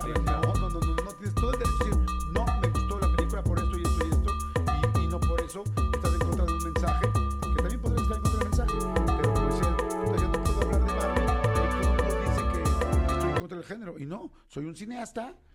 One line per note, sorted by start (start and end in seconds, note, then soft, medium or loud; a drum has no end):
0.00 0.12 F#1 loud
0.00 shaker loud
0.15 0.52 A1 loud
0.15 cross-stick loud
0.15 shaker soft
0.26 kick loud
0.26 high agogo medium
0.26 low woodblock medium
0.26 shaker medium
0.43 cross-stick loud
0.43 mid tom loud
0.43 shaker medium
0.54 1.06 F#1 medium
0.54 high agogo medium
0.54 shaker medium
0.70 shaker medium
0.82 kick loud
0.82 high agogo medium
0.82 shaker medium
0.98 cross-stick loud
0.98 shaker medium
1.09 shaker medium
1.25 mid tom medium
1.25 shaker soft
1.37 1.63 F#1 medium
1.37 kick medium
1.37 high agogo medium
1.37 shaker medium
1.53 cross-stick medium
1.53 shaker medium
1.65 1.79 F#1 medium
1.65 kick medium
1.65 open hi-hat medium
1.65 high agogo medium
1.65 shaker loud
1.80 1.91 A1 medium
1.80 cross-stick loud
1.80 shaker medium
1.92 2.32 B1 loud
1.92 kick loud
1.92 shaker medium
2.08 high agogo medium
2.08 shaker medium
2.20 shaker loud
2.35 2.72 A1 medium
2.35 cross-stick loud
2.35 shaker soft
2.47 kick loud
2.47 high agogo medium
2.47 low woodblock medium
2.47 shaker medium
2.63 cross-stick loud
2.63 mid tom loud
2.63 shaker medium
2.75 3.00 B1 medium
2.75 high agogo medium
2.75 shaker medium
2.91 shaker medium
3.02 3.17 B1 loud
3.02 kick loud
3.02 high agogo medium
3.02 shaker medium
3.18 3.44 A1 loud
3.18 cross-stick loud
3.18 shaker medium
3.30 shaker medium
3.46 3.56 B1 medium
3.46 mid tom medium
3.46 shaker medium
3.57 3.83 C#2 loud
3.57 kick loud
3.57 high agogo medium
3.57 shaker medium
3.73 shaker medium
3.85 4.10 D2 loud
3.85 kick loud
3.85 open hi-hat medium
3.85 high agogo medium
3.85 shaker loud
4.01 cross-stick loud
4.01 shaker medium
4.12 4.53 D2 loud
4.12 kick loud
4.12 shaker medium
4.28 high agogo medium
4.28 shaker medium
4.40 shaker loud
4.56 4.92 E2 medium
4.56 cross-stick loud
4.56 shaker soft
4.67 kick loud
4.67 high agogo medium
4.67 low woodblock medium
4.67 shaker medium
4.83 cross-stick loud
4.83 mid tom loud
4.83 shaker medium
4.95 5.46 D2 loud
4.95 high agogo medium
4.95 shaker medium
5.10 shaker medium
5.22 kick loud
5.22 high agogo medium
5.22 shaker medium
5.38 cross-stick loud
5.38 shaker medium
5.50 shaker medium
5.66 mid tom medium
5.66 shaker medium
5.77 6.03 D2 loud
5.77 kick loud
5.77 high agogo medium
5.77 shaker medium
5.93 cross-stick loud
5.93 shaker medium
6.05 6.20 D2 medium
6.05 kick medium
6.05 open hi-hat medium
6.05 high agogo medium
6.05 shaker loud
6.21 6.32 E2 medium
6.21 cross-stick medium
6.21 shaker medium
6.32 6.73 C#2 loud
6.32 kick loud
6.32 shaker medium
6.48 high agogo medium
6.48 shaker medium
6.60 shaker loud
6.76 7.12 B1 medium
6.76 cross-stick loud
6.76 shaker soft
6.87 kick loud
6.87 high agogo medium
6.87 low woodblock medium
6.87 shaker medium
7.03 cross-stick loud
7.03 mid tom loud
7.03 shaker medium
7.15 7.41 C#2 medium
7.15 high agogo medium
7.15 shaker medium
7.31 shaker medium
7.42 7.57 C#2 loud
7.42 kick loud
7.42 high agogo medium
7.42 shaker medium
7.58 7.84 A1 medium
7.58 cross-stick loud
7.58 shaker medium
7.70 shaker loud
7.86 7.97 B1 medium
7.86 mid tom medium
7.86 shaker soft
7.97 8.23 C#2 loud
7.97 kick loud
7.97 high agogo medium
7.97 shaker medium
8.13 shaker medium
8.25 8.51 E2 medium
8.25 kick medium
8.25 open hi-hat medium
8.25 high agogo medium
8.25 shaker loud
8.41 cross-stick loud
8.41 shaker medium
8.53 8.93 F#1 loud
8.53 10.71 F#3 medium
8.53 10.71 E4 medium
8.53 10.71 G#4 medium
8.53 10.71 A4 medium
8.53 kick loud
8.53 shaker medium
8.68 high agogo medium
8.68 shaker medium
8.80 shaker loud
8.96 9.32 A1 loud
8.96 cross-stick loud
8.96 shaker soft
9.07 kick loud
9.07 high agogo medium
9.07 low woodblock medium
9.07 shaker medium
9.23 cross-stick loud
9.23 mid tom loud
9.23 shaker medium
9.35 9.86 F#1 loud
9.35 high agogo medium
9.35 shaker medium
9.51 shaker medium
9.63 kick loud
9.63 high agogo medium
9.63 shaker medium
9.79 cross-stick loud
9.79 shaker medium
9.90 shaker loud
10.06 mid tom medium
10.06 shaker medium
10.17 10.43 F#1 medium
10.17 kick medium
10.17 high agogo medium
10.17 shaker medium
10.34 cross-stick loud
10.34 shaker medium
10.45 10.60 F#1 medium
10.45 kick loud
10.45 open hi-hat medium
10.45 high agogo medium
10.45 shaker loud
10.61 10.72 A1 loud
10.61 cross-stick medium
10.61 shaker medium
10.73 11.13 B1 loud
10.73 12.64 B3 medium
10.73 12.64 A4 medium
10.73 12.64 C#5 medium
10.73 12.64 D5 medium
10.73 kick loud
10.73 shaker medium
10.88 high agogo medium
10.88 shaker medium
11.00 shaker loud
11.16 11.53 A1 medium
11.16 cross-stick loud
11.16 shaker soft
11.27 kick loud
11.27 high agogo medium
11.27 low woodblock medium
11.27 shaker medium
11.44 cross-stick loud
11.44 mid tom loud
11.44 shaker medium
11.55 11.81 B1 medium
11.55 high agogo medium
11.55 shaker medium
11.71 shaker medium
11.83 11.98 B1 loud
11.83 kick loud
11.83 high agogo medium
11.83 shaker medium
11.99 12.24 A1 loud
11.99 cross-stick loud
11.99 shaker medium
12.10 shaker loud
12.26 12.37 B1 medium
12.26 mid tom medium
12.26 shaker medium
12.38 12.63 C#2 medium
12.38 kick loud
12.38 high agogo medium
12.38 shaker medium
12.54 shaker medium
12.65 12.91 D2 loud
12.65 13.40 D3 medium
12.65 13.40 C4 medium
12.65 13.40 F4 medium
12.65 13.40 E5 medium
12.65 kick medium
12.65 open hi-hat medium
12.65 high agogo medium
12.65 shaker loud
12.81 cross-stick loud
12.81 shaker medium
12.93 13.33 D2 loud
12.93 kick loud
12.93 shaker medium
13.09 high agogo medium
13.09 shaker medium
13.20 shaker loud
13.36 13.40 E2 medium
13.36 cross-stick loud
13.36 shaker soft